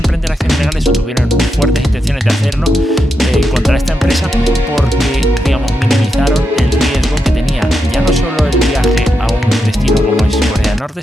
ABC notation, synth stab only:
X:1
M:4/4
L:1/16
Q:"Swing 16ths" 1/4=133
K:Ebm
V:1 name="Synth stab"
z6 z [DFGB] z3 [DFGB] z2 [CEGB] z | z6 z [D_FA=A]2 [DF_A=A] z3 [DF_A=A]3 | z6 z [DFGB] z3 [DFGB] z2 [CEGB] z | z6 z [D_FA=A]2 [DF_A=A] z [DF_A=A] z4 |
z6 z [DFGB] z3 [DFGB] z2 [CEGB] z | z6 z [D_FA=A]2 [DF_A=A] z [DF_A=A] z4 |]